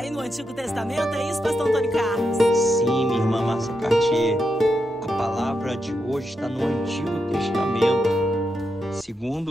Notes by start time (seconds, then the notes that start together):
Already playing: A#2 D4 F4 A#4
0.19 F4
0.47 F4
0.67 G2 G4
0.97 D5
1.17 G4
1.45 A#4
1.65 A4
1.94 A#4
2.15 G2 G3 A#3 G4 A#4
2.40 A#4
2.87 G4
3.09 F4
3.14 A2
3.38 A#2 G4
3.62 C3 G4
3.82 A4
3.91 A#4
4.11 D#4
4.39 G4
4.60 A4
5.08 G2 G4
5.37 A#3
5.61 D4
5.88 D4
6.38 D4
6.59 G2 G3 A#3 D4 A#4
6.87 A#4
7.07 F4
7.34 G3 G4
7.55 G4
7.82 A#4
8.04 G2 A#4
8.33 D4
8.55 D4
8.82 G3